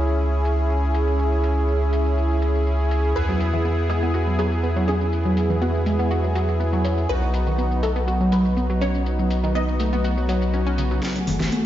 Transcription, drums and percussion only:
0.09 shaker
0.21 shaker
0.34 shaker
0.45 open hi-hat, shaker
0.58 shaker
0.70 shaker
0.83 shaker
0.94 open hi-hat, shaker
1.07 shaker
1.19 shaker
1.32 shaker
1.44 open hi-hat, shaker
1.57 shaker
1.68 shaker
1.81 shaker
1.93 open hi-hat, shaker
2.06 shaker
2.17 shaker
2.30 shaker
2.42 open hi-hat, shaker
2.55 shaker
2.67 shaker
2.80 shaker
2.91 open hi-hat, shaker
3.04 shaker
3.16 shaker
3.29 shaker
3.40 open hi-hat, shaker
3.53 shaker
3.65 shaker
3.78 shaker
3.90 open hi-hat, shaker
4.03 shaker
4.14 shaker
4.27 shaker
4.39 open hi-hat, shaker
4.52 shaker
4.63 shaker
4.76 shaker
4.88 open hi-hat, shaker
5.01 shaker
5.13 shaker
5.25 shaker
5.37 open hi-hat, shaker
5.50 shaker
5.62 shaker
5.75 shaker
5.86 open hi-hat, shaker
5.99 shaker
6.11 shaker
6.24 shaker
6.35 open hi-hat, shaker
6.48 shaker
6.60 shaker
6.73 shaker
6.85 open hi-hat, shaker
6.98 shaker
7.09 shaker
7.22 shaker
7.34 open hi-hat, shaker
7.47 shaker
7.58 shaker
7.71 shaker
7.83 open hi-hat, shaker
7.96 shaker
8.08 shaker
8.21 shaker
8.32 open hi-hat, shaker
8.45 shaker
8.57 shaker
8.70 shaker
8.81 open hi-hat, shaker
8.94 shaker
9.06 shaker
9.19 shaker
9.31 open hi-hat, shaker
9.44 shaker
9.55 shaker
9.68 shaker
9.80 open hi-hat, shaker
9.93 shaker
10.04 shaker
10.17 shaker
10.29 open hi-hat, shaker
10.42 shaker
10.54 shaker
10.67 shaker
10.78 open hi-hat, shaker
10.91 shaker
11.03 snare, closed hi-hat
11.16 closed hi-hat
11.27 open hi-hat, high conga
11.40 snare, closed hi-hat
11.52 closed hi-hat

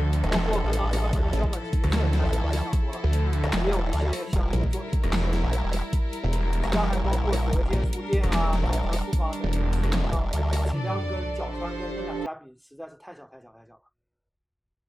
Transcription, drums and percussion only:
0.13 closed hi-hat
0.24 cross-stick, closed hi-hat
0.33 snare, clap, closed hi-hat
0.53 closed hi-hat
0.73 closed hi-hat
0.93 cross-stick, open hi-hat
1.13 kick, closed hi-hat
1.33 closed hi-hat
1.44 kick
1.53 closed hi-hat
1.73 kick, closed hi-hat
1.84 cross-stick, closed hi-hat
1.93 snare, clap, closed hi-hat
2.04 cross-stick
2.13 snare, closed hi-hat
2.33 closed hi-hat
2.53 open hi-hat
2.73 kick, closed hi-hat
2.93 closed hi-hat
3.13 closed hi-hat
3.33 closed hi-hat
3.44 cross-stick, closed hi-hat
3.53 snare, clap, closed hi-hat
3.73 closed hi-hat
3.93 closed hi-hat
4.13 cross-stick, open hi-hat
4.33 kick, closed hi-hat
4.53 closed hi-hat
4.64 kick
4.73 closed hi-hat
4.93 kick, closed hi-hat
5.04 cross-stick, closed hi-hat
5.13 snare, clap, closed hi-hat
5.24 cross-stick
5.33 snare, closed hi-hat
5.53 closed hi-hat
5.73 open hi-hat
5.93 kick, closed hi-hat
6.13 closed hi-hat
6.33 closed hi-hat
6.53 closed hi-hat
6.64 cross-stick, closed hi-hat
6.73 snare, clap, closed hi-hat
6.93 closed hi-hat
7.13 closed hi-hat
7.33 cross-stick, open hi-hat
7.53 kick, closed hi-hat
7.73 closed hi-hat
7.84 kick
7.93 closed hi-hat
8.13 kick, closed hi-hat
8.24 cross-stick, closed hi-hat
8.33 snare, clap, closed hi-hat
8.44 cross-stick
8.53 snare, closed hi-hat
8.73 closed hi-hat
8.93 open hi-hat
9.13 kick, closed hi-hat
9.33 closed hi-hat
9.53 closed hi-hat
9.73 closed hi-hat
9.84 cross-stick, closed hi-hat
9.93 snare, clap, closed hi-hat
10.13 kick, closed hi-hat
10.33 closed hi-hat
10.53 cross-stick, open hi-hat

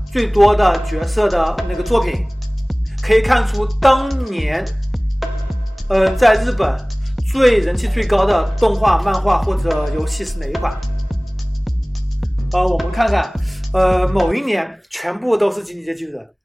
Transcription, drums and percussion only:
0.06 shaker
0.19 closed hi-hat, shaker
0.34 shaker
0.46 kick, shaker
0.62 shaker
0.75 snare, closed hi-hat, shaker
0.90 shaker
1.02 kick, shaker
1.18 shaker
1.30 closed hi-hat, shaker
1.46 shaker
1.58 kick, snare, shaker
1.74 shaker
1.86 closed hi-hat, shaker
2.02 shaker
2.14 kick, shaker
2.30 shaker
2.42 closed hi-hat, shaker
2.58 shaker
2.70 kick, shaker
2.86 shaker
2.98 closed hi-hat, shaker
3.14 shaker
3.26 kick, shaker
3.42 shaker
3.54 closed hi-hat, shaker
3.70 shaker
3.82 kick, snare, shaker
3.98 shaker
4.11 closed hi-hat, shaker
4.26 shaker
4.38 kick, shaker
4.54 shaker
4.67 closed hi-hat, shaker
4.82 shaker
4.94 kick, shaker
5.10 shaker
5.22 snare, closed hi-hat, shaker
5.38 shaker
5.50 kick, shaker
5.66 shaker
5.78 closed hi-hat, shaker
5.94 shaker
6.06 kick, snare, shaker
6.22 shaker
6.35 closed hi-hat, shaker
6.50 shaker
6.62 kick, shaker
6.78 shaker
6.90 closed hi-hat, shaker
7.06 shaker
7.18 kick, shaker
7.34 shaker
7.47 closed hi-hat, shaker
7.62 shaker
7.75 kick, shaker
7.90 shaker
8.02 closed hi-hat, shaker
8.18 shaker
8.30 kick, snare, shaker
8.46 shaker
8.58 closed hi-hat, shaker
8.74 shaker
8.87 kick, shaker
9.01 shaker
9.14 closed hi-hat, shaker
9.30 shaker
9.43 kick, shaker
9.57 low conga, shaker
9.71 snare, closed hi-hat, shaker
9.86 shaker
9.99 kick, shaker
10.15 shaker
10.26 closed hi-hat, shaker
10.42 shaker
10.55 kick, snare, shaker
10.71 shaker
10.83 closed hi-hat, shaker
10.99 shaker
11.11 kick, shaker
11.27 shaker
11.39 closed hi-hat, shaker
11.55 shaker
11.67 kick, shaker
11.83 shaker
11.95 closed hi-hat, shaker
12.11 shaker
12.23 kick, shaker
12.38 low conga, shaker
12.52 closed hi-hat, shaker
12.67 shaker
12.79 kick, snare, shaker
12.95 shaker
13.08 closed hi-hat, shaker
13.23 shaker
13.35 kick, shaker
13.52 shaker
13.64 closed hi-hat, shaker
13.80 shaker
13.91 kick, shaker
14.06 low conga, shaker
14.20 snare, closed hi-hat, shaker

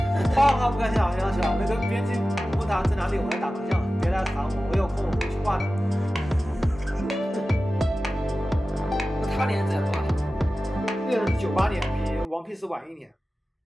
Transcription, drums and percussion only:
0.25 kick, shaker
0.41 shaker
0.49 finger snap
0.72 shaker
0.96 kick
1.12 shaker
1.19 shaker
1.43 finger snap
1.67 shaker
1.82 claves
2.14 shaker
2.30 shaker
2.38 finger snap
2.53 kick
2.61 shaker
2.85 kick
3.01 shaker
3.09 shaker
3.32 finger snap
3.55 shaker
3.71 kick, claves
4.03 kick, shaker
4.19 shaker
4.26 finger snap
4.50 shaker
4.74 kick
4.89 shaker
4.97 shaker
5.13 kick
5.21 finger snap
5.45 shaker
5.60 claves
5.91 shaker
6.08 shaker
6.15 finger snap
6.31 kick
6.39 shaker
6.63 kick
6.78 shaker
6.87 shaker
7.10 finger snap
7.34 shaker
7.49 kick, claves
7.81 kick, shaker
7.97 shaker
8.05 finger snap
8.29 shaker
8.52 kick
8.68 shaker
8.77 shaker
9.00 finger snap
9.24 shaker
9.39 claves
9.70 shaker
9.86 shaker
9.94 finger snap
10.09 kick
10.18 shaker
10.41 kick
10.57 shaker
10.65 shaker
10.88 finger snap
11.12 shaker
11.27 kick, claves
11.59 kick, shaker
11.75 shaker
11.82 finger snap
12.06 shaker

